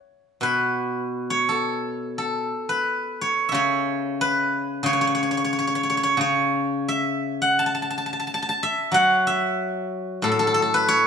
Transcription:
0.00 0.65 C#5 medium
0.00 0.13 E5 medium
0.00 0.18 F#5 medium
0.41 2.51 B2 medium
0.41 2.48 B4 medium
1.30 3.21 C#5 medium
1.49 2.18 A4 medium
2.18 4.38 A4 medium
2.69 4.21 B4 medium
3.21 3.54 C#5 medium
3.49 4.82 C#3 medium
3.49 5.21 E5 medium
3.54 4.86 C#5 medium
4.21 6.26 B4 medium
4.83 6.16 C#3 medium
4.83 4.92 C#5 medium
4.93 5.01 C#5 medium
5.01 5.07 C#5 medium
5.07 5.14 C#5 medium
5.15 5.22 C#5 medium
5.23 5.31 C#5 medium
5.31 5.37 C#5 medium
5.37 5.44 C#5 medium
5.44 5.52 C#5 medium
5.53 5.58 C#5 medium
5.59 5.67 C#5 medium
5.67 5.75 C#5 medium
5.75 5.83 C#5 medium
5.83 5.89 C#5 medium
5.90 5.97 C#5 medium
5.97 6.03 C#5 medium
6.03 6.20 C#5 medium
6.17 8.26 C#3 medium
6.17 8.11 C#5 medium
6.88 8.61 E5 medium
7.42 8.94 F#5 medium
7.59 7.66 A5 medium
7.66 7.74 A5 medium
7.75 7.82 A5 medium
7.82 7.90 A5 medium
7.90 7.97 A5 medium
7.98 8.06 A5 medium
8.06 8.12 A5 medium
8.13 8.19 A5 medium
8.20 8.27 A5 medium
8.27 8.34 A5 medium
8.34 8.42 A5 medium
8.42 8.48 A5 medium
8.49 9.94 A5 medium
8.63 9.27 E5 medium
8.92 10.89 F#3 medium
8.92 10.55 F#5 loud
9.27 10.99 E5 medium
10.22 11.07 A2 medium
10.22 10.31 A4 medium
10.32 10.39 A4 medium
10.39 10.47 A4 medium
10.47 10.54 A4 medium
10.54 10.62 A4 medium
10.62 11.07 A4 medium
10.74 11.07 B4 loud
10.88 11.07 C#5 loud

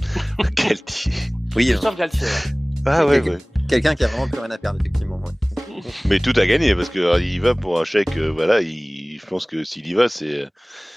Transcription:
0.00 0.33 G#1 medium
0.27 closed hi-hat medium
0.43 muted fingered electric bass stroke soft
0.43 kick medium
0.43 closed hi-hat soft
0.58 snare medium
0.58 closed hi-hat medium
0.89 muted fingered electric bass stroke soft
0.89 closed hi-hat medium
1.06 1.79 A#1 medium
1.06 kick medium
1.21 closed hi-hat medium
1.51 closed hi-hat medium
1.68 kick medium
1.82 snare medium
1.82 closed hi-hat medium
2.14 2.38 C#2 medium
2.14 kick medium
2.14 closed hi-hat medium
2.31 snare soft
2.31 closed hi-hat soft
2.45 2.93 C#2 medium
2.45 closed hi-hat medium
2.76 closed hi-hat medium
3.07 3.32 D#2 medium
3.07 snare medium
3.07 closed hi-hat medium
3.39 closed hi-hat medium
3.56 3.91 C#2 medium
3.56 kick medium
3.70 closed hi-hat medium
4.01 muted fingered electric bass stroke soft
4.01 kick medium
4.01 closed hi-hat medium
4.18 4.29 C#2 medium
4.33 snare medium
4.33 closed hi-hat medium
4.64 4.95 F1 medium
4.64 closed hi-hat medium
4.80 kick medium
4.95 5.32 F#1 medium
4.95 kick loud
4.95 closed hi-hat medium
5.26 closed hi-hat medium
5.42 muted fingered electric bass stroke soft
5.42 kick medium
5.42 closed hi-hat soft
5.57 snare medium
5.57 closed hi-hat medium
5.89 muted fingered electric bass stroke soft
5.89 closed hi-hat medium
6.05 6.78 G#1 medium
6.05 kick medium
6.19 closed hi-hat medium
6.50 closed hi-hat medium
6.68 kick medium
6.82 snare loud
6.82 closed hi-hat medium
7.13 7.61 F#1 medium
7.13 kick medium
7.13 snare soft
7.13 closed hi-hat medium
7.44 closed hi-hat medium
7.76 closed hi-hat medium
8.07 8.31 F#1 medium
8.07 snare loud
8.07 closed hi-hat medium
8.39 closed hi-hat medium

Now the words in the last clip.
Galtier. Oui. Christophe Galtier. Ah ouais, ouais. Quelqu'un qui a vraiment plus rien à perdre, effectivement. Mais tout a gagné parce qu'il y va pour un chèque. voilà, il, je pense que s'il y va, c'est